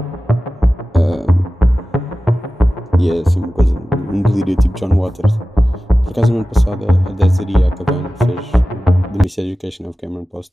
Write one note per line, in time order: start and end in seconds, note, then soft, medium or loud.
0.00 0.11 D3 medium
0.29 0.38 B2 medium
0.62 0.71 B1 loud
0.95 1.10 F#2 medium
1.28 1.43 F#2 medium
1.61 1.76 B1 loud
1.94 2.09 D3 medium
2.27 2.36 B2 medium
2.60 2.69 B1 loud
2.93 3.08 F#2 medium
3.26 3.41 F#2 medium
3.59 3.74 B1 loud
3.92 4.07 D3 medium
4.25 4.34 B2 medium
4.58 4.67 B1 medium
4.91 5.06 F#2 medium
5.24 5.39 A2 medium
5.57 5.72 B1 loud
5.90 6.05 B1 medium
6.22 6.32 B2 medium
6.56 6.65 B1 loud
6.89 7.04 F#2 medium
7.22 7.37 F#2 medium
7.54 7.69 B1 loud
7.87 8.02 D3 medium
8.20 8.29 B2 medium
8.54 8.62 B1 loud
8.87 9.01 F#2 medium
9.20 9.24 F#2 medium